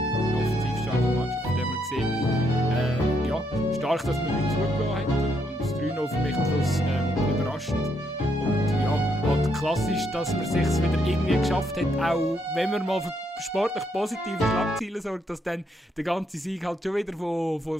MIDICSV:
0, 0, Header, 1, 6, 480
1, 0, Start_track
1, 0, Tempo, 518583
1, 1813, Time_signature, 4, 2, 24, 8
1, 13693, End_track
2, 0, Start_track
2, 0, Title_t, "Violin section"
2, 0, Program_c, 0, 48
2, 0, Note_on_c, 0, 81, 103
2, 382, Note_off_c, 0, 81, 0
2, 389, Note_on_c, 0, 80, 95
2, 862, Note_off_c, 0, 80, 0
2, 868, Note_on_c, 0, 78, 97
2, 1341, Note_off_c, 0, 78, 0
2, 1355, Note_on_c, 0, 83, 117
2, 1824, Note_off_c, 0, 83, 0
2, 1847, Note_on_c, 0, 79, 102
2, 2277, Note_off_c, 0, 79, 0
2, 2311, Note_on_c, 0, 78, 93
2, 2542, Note_off_c, 0, 78, 0
2, 2564, Note_on_c, 0, 76, 89
2, 2789, Note_off_c, 0, 76, 0
2, 2795, Note_on_c, 0, 74, 87
2, 3264, Note_off_c, 0, 74, 0
2, 3279, Note_on_c, 0, 73, 96
2, 3506, Note_off_c, 0, 73, 0
2, 3512, Note_on_c, 0, 74, 84
2, 3742, Note_off_c, 0, 74, 0
2, 3750, Note_on_c, 0, 77, 100
2, 3966, Note_off_c, 0, 77, 0
2, 3989, Note_on_c, 0, 80, 92
2, 4222, Note_off_c, 0, 80, 0
2, 4238, Note_on_c, 0, 73, 90
2, 4708, Note_off_c, 0, 73, 0
2, 4721, Note_on_c, 0, 77, 86
2, 4949, Note_off_c, 0, 77, 0
2, 4963, Note_on_c, 0, 74, 75
2, 5191, Note_off_c, 0, 74, 0
2, 5204, Note_on_c, 0, 73, 87
2, 5432, Note_off_c, 0, 73, 0
2, 5443, Note_on_c, 0, 77, 78
2, 5673, Note_off_c, 0, 77, 0
2, 5682, Note_on_c, 0, 78, 91
2, 6153, Note_off_c, 0, 78, 0
2, 6173, Note_on_c, 0, 77, 84
2, 6639, Note_off_c, 0, 77, 0
2, 6640, Note_on_c, 0, 74, 89
2, 7080, Note_off_c, 0, 74, 0
2, 7129, Note_on_c, 0, 74, 87
2, 7342, Note_off_c, 0, 74, 0
2, 7369, Note_on_c, 0, 74, 84
2, 7582, Note_off_c, 0, 74, 0
2, 7604, Note_on_c, 0, 80, 91
2, 8076, Note_off_c, 0, 80, 0
2, 8091, Note_on_c, 0, 78, 94
2, 8526, Note_off_c, 0, 78, 0
2, 8577, Note_on_c, 0, 77, 95
2, 8802, Note_off_c, 0, 77, 0
2, 8808, Note_on_c, 0, 81, 84
2, 9020, Note_off_c, 0, 81, 0
2, 9051, Note_on_c, 0, 78, 98
2, 9516, Note_off_c, 0, 78, 0
2, 9523, Note_on_c, 0, 77, 93
2, 9991, Note_off_c, 0, 77, 0
2, 10008, Note_on_c, 0, 75, 87
2, 10472, Note_off_c, 0, 75, 0
2, 10490, Note_on_c, 0, 78, 87
2, 10713, Note_off_c, 0, 78, 0
2, 10725, Note_on_c, 0, 74, 81
2, 10949, Note_off_c, 0, 74, 0
2, 10958, Note_on_c, 0, 73, 92
2, 11424, Note_off_c, 0, 73, 0
2, 11436, Note_on_c, 0, 78, 93
2, 11870, Note_off_c, 0, 78, 0
2, 11908, Note_on_c, 0, 77, 94
2, 12346, Note_off_c, 0, 77, 0
2, 12373, Note_on_c, 0, 78, 80
2, 13088, Note_on_c, 0, 65, 70
2, 13092, Note_off_c, 0, 78, 0
2, 13312, Note_off_c, 0, 65, 0
2, 13323, Note_on_c, 0, 64, 84
2, 13548, Note_off_c, 0, 64, 0
2, 13566, Note_on_c, 0, 68, 79
2, 13693, Note_off_c, 0, 68, 0
2, 13693, End_track
3, 0, Start_track
3, 0, Title_t, "Bandoneon"
3, 0, Program_c, 1, 23
3, 13092, Note_on_c, 1, 77, 72
3, 13314, Note_off_c, 1, 77, 0
3, 13338, Note_on_c, 1, 76, 99
3, 13345, Note_on_c, 1, 69, 69
3, 13347, Note_on_c, 1, 73, 68
3, 13557, Note_off_c, 1, 76, 0
3, 13573, Note_on_c, 1, 80, 81
3, 13693, Note_off_c, 1, 69, 0
3, 13693, Note_off_c, 1, 73, 0
3, 13693, Note_off_c, 1, 80, 0
3, 13693, End_track
4, 0, Start_track
4, 0, Title_t, "String section"
4, 0, Program_c, 2, 48
4, 0, Note_on_c, 2, 69, 57
4, 94, Note_off_c, 2, 69, 0
4, 125, Note_on_c, 2, 62, 78
4, 125, Note_on_c, 2, 69, 94
4, 129, Note_on_c, 2, 66, 75
4, 814, Note_off_c, 2, 62, 0
4, 814, Note_off_c, 2, 69, 0
4, 816, Note_off_c, 2, 66, 0
4, 852, Note_on_c, 2, 66, 69
4, 855, Note_on_c, 2, 63, 72
4, 855, Note_on_c, 2, 71, 85
4, 1055, Note_off_c, 2, 66, 0
4, 1056, Note_off_c, 2, 63, 0
4, 1056, Note_off_c, 2, 71, 0
4, 1323, Note_on_c, 2, 63, 51
4, 1323, Note_on_c, 2, 71, 55
4, 1327, Note_on_c, 2, 66, 42
4, 1530, Note_off_c, 2, 63, 0
4, 1530, Note_off_c, 2, 71, 0
4, 1532, Note_off_c, 2, 66, 0
4, 1810, Note_on_c, 2, 61, 57
4, 1812, Note_on_c, 2, 67, 51
4, 1815, Note_on_c, 2, 69, 65
4, 2013, Note_off_c, 2, 61, 0
4, 2014, Note_off_c, 2, 67, 0
4, 2016, Note_off_c, 2, 69, 0
4, 2058, Note_on_c, 2, 61, 80
4, 2060, Note_on_c, 2, 67, 75
4, 2061, Note_on_c, 2, 69, 91
4, 2739, Note_off_c, 2, 61, 0
4, 2740, Note_off_c, 2, 67, 0
4, 2741, Note_off_c, 2, 69, 0
4, 2770, Note_on_c, 2, 62, 82
4, 2771, Note_on_c, 2, 66, 76
4, 2773, Note_on_c, 2, 69, 83
4, 2973, Note_off_c, 2, 62, 0
4, 2974, Note_off_c, 2, 66, 0
4, 2974, Note_off_c, 2, 69, 0
4, 3248, Note_on_c, 2, 66, 42
4, 3249, Note_on_c, 2, 62, 48
4, 3252, Note_on_c, 2, 69, 49
4, 3452, Note_off_c, 2, 62, 0
4, 3452, Note_off_c, 2, 66, 0
4, 3454, Note_off_c, 2, 69, 0
4, 3737, Note_on_c, 2, 61, 51
4, 3739, Note_on_c, 2, 65, 47
4, 3739, Note_on_c, 2, 68, 61
4, 3937, Note_off_c, 2, 61, 0
4, 3938, Note_off_c, 2, 65, 0
4, 3938, Note_off_c, 2, 68, 0
4, 3972, Note_on_c, 2, 61, 82
4, 3973, Note_on_c, 2, 65, 71
4, 3973, Note_on_c, 2, 68, 87
4, 4659, Note_off_c, 2, 61, 0
4, 4660, Note_off_c, 2, 65, 0
4, 4660, Note_off_c, 2, 68, 0
4, 4696, Note_on_c, 2, 61, 82
4, 4697, Note_on_c, 2, 65, 75
4, 4700, Note_on_c, 2, 68, 83
4, 4898, Note_off_c, 2, 61, 0
4, 4899, Note_off_c, 2, 65, 0
4, 4900, Note_off_c, 2, 68, 0
4, 5176, Note_on_c, 2, 61, 43
4, 5179, Note_on_c, 2, 65, 41
4, 5180, Note_on_c, 2, 68, 47
4, 5380, Note_off_c, 2, 61, 0
4, 5382, Note_off_c, 2, 65, 0
4, 5382, Note_off_c, 2, 68, 0
4, 5662, Note_on_c, 2, 59, 56
4, 5662, Note_on_c, 2, 63, 49
4, 5663, Note_on_c, 2, 66, 65
4, 5864, Note_off_c, 2, 59, 0
4, 5864, Note_off_c, 2, 63, 0
4, 5865, Note_off_c, 2, 66, 0
4, 5901, Note_on_c, 2, 59, 84
4, 5904, Note_on_c, 2, 63, 70
4, 5904, Note_on_c, 2, 66, 86
4, 6587, Note_off_c, 2, 59, 0
4, 6589, Note_off_c, 2, 63, 0
4, 6589, Note_off_c, 2, 66, 0
4, 6619, Note_on_c, 2, 59, 75
4, 6622, Note_on_c, 2, 62, 72
4, 6622, Note_on_c, 2, 68, 83
4, 6824, Note_off_c, 2, 59, 0
4, 6825, Note_off_c, 2, 62, 0
4, 6825, Note_off_c, 2, 68, 0
4, 7105, Note_on_c, 2, 59, 50
4, 7105, Note_on_c, 2, 62, 41
4, 7108, Note_on_c, 2, 68, 49
4, 7307, Note_off_c, 2, 59, 0
4, 7308, Note_off_c, 2, 62, 0
4, 7309, Note_off_c, 2, 68, 0
4, 7580, Note_on_c, 2, 61, 57
4, 7582, Note_on_c, 2, 65, 52
4, 7584, Note_on_c, 2, 68, 66
4, 7785, Note_off_c, 2, 61, 0
4, 7786, Note_off_c, 2, 65, 0
4, 7787, Note_off_c, 2, 68, 0
4, 7820, Note_on_c, 2, 61, 80
4, 7823, Note_on_c, 2, 68, 87
4, 7825, Note_on_c, 2, 53, 71
4, 8507, Note_off_c, 2, 61, 0
4, 8509, Note_off_c, 2, 68, 0
4, 8510, Note_off_c, 2, 53, 0
4, 8536, Note_on_c, 2, 62, 79
4, 8537, Note_on_c, 2, 66, 75
4, 8541, Note_on_c, 2, 69, 90
4, 8743, Note_off_c, 2, 62, 0
4, 8743, Note_off_c, 2, 66, 0
4, 8745, Note_off_c, 2, 69, 0
4, 9018, Note_on_c, 2, 62, 49
4, 9023, Note_on_c, 2, 66, 42
4, 9024, Note_on_c, 2, 69, 58
4, 9223, Note_off_c, 2, 62, 0
4, 9225, Note_off_c, 2, 66, 0
4, 9225, Note_off_c, 2, 69, 0
4, 9498, Note_on_c, 2, 60, 61
4, 9500, Note_on_c, 2, 66, 53
4, 9501, Note_on_c, 2, 68, 67
4, 9701, Note_off_c, 2, 60, 0
4, 9702, Note_off_c, 2, 66, 0
4, 9702, Note_off_c, 2, 68, 0
4, 9738, Note_on_c, 2, 60, 86
4, 9740, Note_on_c, 2, 66, 75
4, 9741, Note_on_c, 2, 68, 95
4, 10421, Note_off_c, 2, 60, 0
4, 10422, Note_off_c, 2, 66, 0
4, 10422, Note_off_c, 2, 68, 0
4, 10455, Note_on_c, 2, 61, 81
4, 10455, Note_on_c, 2, 66, 81
4, 10457, Note_on_c, 2, 69, 94
4, 10657, Note_off_c, 2, 61, 0
4, 10657, Note_off_c, 2, 66, 0
4, 10658, Note_off_c, 2, 69, 0
4, 10929, Note_on_c, 2, 61, 55
4, 10934, Note_on_c, 2, 71, 55
4, 10937, Note_on_c, 2, 65, 46
4, 11133, Note_off_c, 2, 61, 0
4, 11135, Note_off_c, 2, 71, 0
4, 11137, Note_off_c, 2, 65, 0
4, 13321, Note_on_c, 2, 61, 81
4, 13325, Note_on_c, 2, 64, 82
4, 13325, Note_on_c, 2, 69, 105
4, 13526, Note_off_c, 2, 61, 0
4, 13528, Note_off_c, 2, 64, 0
4, 13528, Note_off_c, 2, 69, 0
4, 13693, End_track
5, 0, Start_track
5, 0, Title_t, "Grand piano"
5, 0, Program_c, 3, 0
5, 0, Note_on_c, 3, 38, 48
5, 0, Note_on_c, 3, 50, 51
5, 0, Note_on_c, 3, 54, 40
5, 0, Note_on_c, 3, 57, 40
5, 0, Note_on_c, 3, 66, 45
5, 96, Note_off_c, 3, 50, 0
5, 96, Note_off_c, 3, 54, 0
5, 97, Note_off_c, 3, 38, 0
5, 98, Note_off_c, 3, 57, 0
5, 98, Note_off_c, 3, 66, 0
5, 118, Note_on_c, 3, 50, 67
5, 130, Note_on_c, 3, 54, 57
5, 134, Note_on_c, 3, 45, 79
5, 140, Note_on_c, 3, 33, 73
5, 141, Note_on_c, 3, 57, 67
5, 155, Note_on_c, 3, 66, 76
5, 811, Note_off_c, 3, 50, 0
5, 817, Note_off_c, 3, 54, 0
5, 818, Note_off_c, 3, 45, 0
5, 821, Note_off_c, 3, 33, 0
5, 822, Note_off_c, 3, 57, 0
5, 829, Note_off_c, 3, 66, 0
5, 857, Note_on_c, 3, 47, 88
5, 857, Note_on_c, 3, 51, 73
5, 858, Note_on_c, 3, 35, 82
5, 859, Note_on_c, 3, 54, 73
5, 862, Note_on_c, 3, 59, 63
5, 863, Note_on_c, 3, 66, 81
5, 1057, Note_off_c, 3, 47, 0
5, 1057, Note_off_c, 3, 51, 0
5, 1058, Note_off_c, 3, 35, 0
5, 1058, Note_off_c, 3, 54, 0
5, 1060, Note_off_c, 3, 59, 0
5, 1060, Note_off_c, 3, 66, 0
5, 1336, Note_on_c, 3, 51, 44
5, 1338, Note_on_c, 3, 42, 56
5, 1341, Note_on_c, 3, 30, 57
5, 1341, Note_on_c, 3, 54, 44
5, 1341, Note_on_c, 3, 66, 49
5, 1343, Note_on_c, 3, 59, 43
5, 1537, Note_off_c, 3, 51, 0
5, 1538, Note_off_c, 3, 42, 0
5, 1539, Note_off_c, 3, 30, 0
5, 1539, Note_off_c, 3, 54, 0
5, 1539, Note_off_c, 3, 66, 0
5, 1540, Note_off_c, 3, 59, 0
5, 1818, Note_on_c, 3, 45, 58
5, 1818, Note_on_c, 3, 57, 41
5, 1819, Note_on_c, 3, 49, 44
5, 1820, Note_on_c, 3, 33, 54
5, 1820, Note_on_c, 3, 55, 40
5, 1821, Note_on_c, 3, 64, 47
5, 2017, Note_off_c, 3, 45, 0
5, 2017, Note_off_c, 3, 49, 0
5, 2017, Note_off_c, 3, 57, 0
5, 2018, Note_off_c, 3, 33, 0
5, 2018, Note_off_c, 3, 55, 0
5, 2018, Note_off_c, 3, 64, 0
5, 2040, Note_on_c, 3, 49, 69
5, 2055, Note_on_c, 3, 55, 63
5, 2059, Note_on_c, 3, 28, 82
5, 2060, Note_on_c, 3, 40, 87
5, 2066, Note_on_c, 3, 57, 68
5, 2082, Note_on_c, 3, 64, 73
5, 2730, Note_off_c, 3, 49, 0
5, 2738, Note_off_c, 3, 55, 0
5, 2740, Note_off_c, 3, 28, 0
5, 2740, Note_off_c, 3, 40, 0
5, 2743, Note_off_c, 3, 57, 0
5, 2751, Note_off_c, 3, 64, 0
5, 2773, Note_on_c, 3, 38, 93
5, 2773, Note_on_c, 3, 54, 67
5, 2773, Note_on_c, 3, 57, 68
5, 2775, Note_on_c, 3, 50, 90
5, 2779, Note_on_c, 3, 66, 92
5, 2974, Note_off_c, 3, 38, 0
5, 2975, Note_off_c, 3, 54, 0
5, 2975, Note_off_c, 3, 57, 0
5, 2976, Note_off_c, 3, 50, 0
5, 2977, Note_off_c, 3, 66, 0
5, 3253, Note_on_c, 3, 50, 49
5, 3255, Note_on_c, 3, 45, 55
5, 3256, Note_on_c, 3, 33, 55
5, 3256, Note_on_c, 3, 57, 43
5, 3257, Note_on_c, 3, 66, 47
5, 3258, Note_on_c, 3, 54, 44
5, 3454, Note_off_c, 3, 50, 0
5, 3456, Note_off_c, 3, 33, 0
5, 3456, Note_off_c, 3, 45, 0
5, 3456, Note_off_c, 3, 57, 0
5, 3456, Note_off_c, 3, 66, 0
5, 3457, Note_off_c, 3, 54, 0
5, 3734, Note_on_c, 3, 49, 52
5, 3737, Note_on_c, 3, 53, 43
5, 3740, Note_on_c, 3, 37, 52
5, 3741, Note_on_c, 3, 56, 44
5, 3743, Note_on_c, 3, 65, 48
5, 3937, Note_off_c, 3, 53, 0
5, 3938, Note_off_c, 3, 37, 0
5, 3938, Note_off_c, 3, 49, 0
5, 3939, Note_off_c, 3, 56, 0
5, 3940, Note_off_c, 3, 65, 0
5, 3964, Note_on_c, 3, 49, 76
5, 3971, Note_on_c, 3, 53, 60
5, 3980, Note_on_c, 3, 32, 85
5, 3981, Note_on_c, 3, 44, 84
5, 3987, Note_on_c, 3, 56, 64
5, 3997, Note_on_c, 3, 65, 76
5, 4655, Note_off_c, 3, 49, 0
5, 4659, Note_off_c, 3, 53, 0
5, 4663, Note_off_c, 3, 32, 0
5, 4664, Note_off_c, 3, 44, 0
5, 4667, Note_off_c, 3, 56, 0
5, 4671, Note_off_c, 3, 65, 0
5, 4694, Note_on_c, 3, 49, 79
5, 4694, Note_on_c, 3, 53, 73
5, 4695, Note_on_c, 3, 37, 82
5, 4696, Note_on_c, 3, 56, 70
5, 4698, Note_on_c, 3, 65, 82
5, 4897, Note_off_c, 3, 49, 0
5, 4897, Note_off_c, 3, 53, 0
5, 4898, Note_off_c, 3, 37, 0
5, 4898, Note_off_c, 3, 56, 0
5, 4899, Note_off_c, 3, 65, 0
5, 5177, Note_on_c, 3, 56, 42
5, 5178, Note_on_c, 3, 44, 49
5, 5178, Note_on_c, 3, 49, 45
5, 5179, Note_on_c, 3, 65, 48
5, 5180, Note_on_c, 3, 53, 42
5, 5181, Note_on_c, 3, 32, 53
5, 5380, Note_off_c, 3, 56, 0
5, 5381, Note_off_c, 3, 44, 0
5, 5381, Note_off_c, 3, 49, 0
5, 5381, Note_off_c, 3, 65, 0
5, 5382, Note_off_c, 3, 32, 0
5, 5382, Note_off_c, 3, 53, 0
5, 5652, Note_on_c, 3, 51, 47
5, 5658, Note_on_c, 3, 47, 48
5, 5659, Note_on_c, 3, 35, 51
5, 5659, Note_on_c, 3, 54, 41
5, 5661, Note_on_c, 3, 59, 43
5, 5665, Note_on_c, 3, 66, 49
5, 5859, Note_off_c, 3, 51, 0
5, 5862, Note_off_c, 3, 35, 0
5, 5862, Note_off_c, 3, 47, 0
5, 5863, Note_off_c, 3, 54, 0
5, 5863, Note_off_c, 3, 59, 0
5, 5866, Note_off_c, 3, 66, 0
5, 5889, Note_on_c, 3, 51, 67
5, 5899, Note_on_c, 3, 54, 62
5, 5907, Note_on_c, 3, 30, 84
5, 5907, Note_on_c, 3, 42, 72
5, 5913, Note_on_c, 3, 59, 63
5, 5928, Note_on_c, 3, 66, 72
5, 6581, Note_off_c, 3, 51, 0
5, 6586, Note_off_c, 3, 54, 0
5, 6590, Note_off_c, 3, 30, 0
5, 6590, Note_off_c, 3, 42, 0
5, 6593, Note_off_c, 3, 59, 0
5, 6600, Note_off_c, 3, 66, 0
5, 6629, Note_on_c, 3, 50, 78
5, 6633, Note_on_c, 3, 32, 86
5, 6633, Note_on_c, 3, 59, 70
5, 6634, Note_on_c, 3, 56, 70
5, 6634, Note_on_c, 3, 68, 79
5, 6635, Note_on_c, 3, 44, 93
5, 6829, Note_off_c, 3, 50, 0
5, 6831, Note_off_c, 3, 32, 0
5, 6831, Note_off_c, 3, 44, 0
5, 6831, Note_off_c, 3, 56, 0
5, 6831, Note_off_c, 3, 59, 0
5, 6831, Note_off_c, 3, 68, 0
5, 7106, Note_on_c, 3, 50, 50
5, 7109, Note_on_c, 3, 38, 58
5, 7109, Note_on_c, 3, 59, 43
5, 7111, Note_on_c, 3, 26, 53
5, 7111, Note_on_c, 3, 56, 45
5, 7113, Note_on_c, 3, 68, 56
5, 7308, Note_off_c, 3, 50, 0
5, 7309, Note_off_c, 3, 38, 0
5, 7309, Note_off_c, 3, 59, 0
5, 7310, Note_off_c, 3, 26, 0
5, 7310, Note_off_c, 3, 56, 0
5, 7311, Note_off_c, 3, 68, 0
5, 7589, Note_on_c, 3, 49, 52
5, 7589, Note_on_c, 3, 53, 46
5, 7590, Note_on_c, 3, 61, 37
5, 7592, Note_on_c, 3, 37, 49
5, 7592, Note_on_c, 3, 56, 38
5, 7595, Note_on_c, 3, 68, 49
5, 7790, Note_off_c, 3, 49, 0
5, 7790, Note_off_c, 3, 53, 0
5, 7790, Note_off_c, 3, 61, 0
5, 7791, Note_off_c, 3, 37, 0
5, 7791, Note_off_c, 3, 56, 0
5, 7793, Note_off_c, 3, 68, 0
5, 7808, Note_on_c, 3, 53, 76
5, 7821, Note_on_c, 3, 56, 68
5, 7830, Note_on_c, 3, 32, 80
5, 7830, Note_on_c, 3, 44, 90
5, 7833, Note_on_c, 3, 61, 68
5, 7845, Note_on_c, 3, 68, 72
5, 8501, Note_off_c, 3, 53, 0
5, 8508, Note_off_c, 3, 56, 0
5, 8512, Note_off_c, 3, 32, 0
5, 8512, Note_off_c, 3, 44, 0
5, 8514, Note_off_c, 3, 61, 0
5, 8520, Note_off_c, 3, 68, 0
5, 8543, Note_on_c, 3, 54, 75
5, 8543, Note_on_c, 3, 57, 69
5, 8544, Note_on_c, 3, 38, 81
5, 8547, Note_on_c, 3, 69, 77
5, 8550, Note_on_c, 3, 50, 91
5, 8550, Note_on_c, 3, 62, 67
5, 8746, Note_off_c, 3, 54, 0
5, 8746, Note_off_c, 3, 57, 0
5, 8747, Note_off_c, 3, 38, 0
5, 8748, Note_off_c, 3, 69, 0
5, 8750, Note_off_c, 3, 50, 0
5, 8750, Note_off_c, 3, 62, 0
5, 9024, Note_on_c, 3, 54, 48
5, 9027, Note_on_c, 3, 33, 57
5, 9028, Note_on_c, 3, 57, 45
5, 9028, Note_on_c, 3, 62, 43
5, 9032, Note_on_c, 3, 45, 58
5, 9032, Note_on_c, 3, 69, 55
5, 9225, Note_off_c, 3, 54, 0
5, 9227, Note_off_c, 3, 33, 0
5, 9227, Note_off_c, 3, 62, 0
5, 9228, Note_off_c, 3, 57, 0
5, 9229, Note_off_c, 3, 69, 0
5, 9230, Note_off_c, 3, 45, 0
5, 9503, Note_on_c, 3, 60, 47
5, 9505, Note_on_c, 3, 54, 44
5, 9506, Note_on_c, 3, 32, 58
5, 9506, Note_on_c, 3, 44, 55
5, 9506, Note_on_c, 3, 68, 51
5, 9511, Note_on_c, 3, 63, 44
5, 9704, Note_off_c, 3, 60, 0
5, 9705, Note_off_c, 3, 32, 0
5, 9705, Note_off_c, 3, 44, 0
5, 9705, Note_off_c, 3, 54, 0
5, 9705, Note_off_c, 3, 68, 0
5, 9708, Note_off_c, 3, 63, 0
5, 9721, Note_on_c, 3, 54, 78
5, 9732, Note_on_c, 3, 60, 66
5, 9741, Note_on_c, 3, 27, 83
5, 9742, Note_on_c, 3, 39, 84
5, 9744, Note_on_c, 3, 63, 64
5, 9757, Note_on_c, 3, 68, 79
5, 10412, Note_off_c, 3, 54, 0
5, 10418, Note_off_c, 3, 60, 0
5, 10422, Note_off_c, 3, 27, 0
5, 10423, Note_off_c, 3, 39, 0
5, 10424, Note_off_c, 3, 63, 0
5, 10430, Note_off_c, 3, 68, 0
5, 10452, Note_on_c, 3, 54, 80
5, 10456, Note_on_c, 3, 49, 93
5, 10457, Note_on_c, 3, 37, 88
5, 10458, Note_on_c, 3, 57, 79
5, 10459, Note_on_c, 3, 61, 75
5, 10464, Note_on_c, 3, 69, 91
5, 10656, Note_off_c, 3, 54, 0
5, 10658, Note_off_c, 3, 37, 0
5, 10658, Note_off_c, 3, 49, 0
5, 10659, Note_off_c, 3, 57, 0
5, 10659, Note_off_c, 3, 61, 0
5, 10662, Note_off_c, 3, 69, 0
5, 10928, Note_on_c, 3, 53, 49
5, 10930, Note_on_c, 3, 37, 55
5, 10930, Note_on_c, 3, 49, 56
5, 10930, Note_on_c, 3, 59, 44
5, 10932, Note_on_c, 3, 61, 47
5, 10936, Note_on_c, 3, 68, 50
5, 11132, Note_off_c, 3, 53, 0
5, 11133, Note_off_c, 3, 37, 0
5, 11133, Note_off_c, 3, 49, 0
5, 11133, Note_off_c, 3, 59, 0
5, 11134, Note_off_c, 3, 61, 0
5, 11136, Note_off_c, 3, 68, 0
5, 13325, Note_on_c, 3, 45, 77
5, 13327, Note_on_c, 3, 33, 74
5, 13327, Note_on_c, 3, 52, 72
5, 13328, Note_on_c, 3, 61, 64
5, 13330, Note_on_c, 3, 57, 59
5, 13331, Note_on_c, 3, 69, 74
5, 13528, Note_off_c, 3, 45, 0
5, 13529, Note_off_c, 3, 33, 0
5, 13529, Note_off_c, 3, 52, 0
5, 13530, Note_off_c, 3, 61, 0
5, 13531, Note_off_c, 3, 57, 0
5, 13531, Note_off_c, 3, 69, 0
5, 13693, End_track
6, 0, Start_track
6, 0, Title_t, "Double bass"
6, 0, Program_c, 4, 43
6, 0, Note_on_c, 4, 38, 51
6, 95, Note_off_c, 4, 38, 0
6, 127, Note_on_c, 4, 33, 92
6, 815, Note_off_c, 4, 33, 0
6, 853, Note_on_c, 4, 35, 93
6, 1055, Note_off_c, 4, 35, 0
6, 1336, Note_on_c, 4, 30, 66
6, 1537, Note_off_c, 4, 30, 0
6, 1815, Note_on_c, 4, 33, 54
6, 2016, Note_off_c, 4, 33, 0
6, 2051, Note_on_c, 4, 28, 90
6, 2736, Note_off_c, 4, 28, 0
6, 2769, Note_on_c, 4, 38, 90
6, 2972, Note_off_c, 4, 38, 0
6, 3252, Note_on_c, 4, 33, 62
6, 3454, Note_off_c, 4, 33, 0
6, 3734, Note_on_c, 4, 37, 53
6, 3936, Note_off_c, 4, 37, 0
6, 3973, Note_on_c, 4, 32, 97
6, 4660, Note_off_c, 4, 32, 0
6, 4701, Note_on_c, 4, 37, 97
6, 4900, Note_off_c, 4, 37, 0
6, 5185, Note_on_c, 4, 32, 61
6, 5384, Note_off_c, 4, 32, 0
6, 5669, Note_on_c, 4, 35, 54
6, 5868, Note_off_c, 4, 35, 0
6, 5909, Note_on_c, 4, 30, 92
6, 6591, Note_off_c, 4, 30, 0
6, 6627, Note_on_c, 4, 32, 96
6, 6828, Note_off_c, 4, 32, 0
6, 7112, Note_on_c, 4, 38, 61
6, 7311, Note_off_c, 4, 38, 0
6, 7593, Note_on_c, 4, 37, 54
6, 7792, Note_off_c, 4, 37, 0
6, 7833, Note_on_c, 4, 32, 97
6, 8514, Note_off_c, 4, 32, 0
6, 8552, Note_on_c, 4, 38, 99
6, 8751, Note_off_c, 4, 38, 0
6, 9029, Note_on_c, 4, 33, 69
6, 9228, Note_off_c, 4, 33, 0
6, 9506, Note_on_c, 4, 32, 55
6, 9705, Note_off_c, 4, 32, 0
6, 9743, Note_on_c, 4, 39, 94
6, 10423, Note_off_c, 4, 39, 0
6, 10458, Note_on_c, 4, 37, 108
6, 10659, Note_off_c, 4, 37, 0
6, 10932, Note_on_c, 4, 37, 69
6, 11134, Note_off_c, 4, 37, 0
6, 13329, Note_on_c, 4, 33, 81
6, 13530, Note_off_c, 4, 33, 0
6, 13693, End_track
0, 0, End_of_file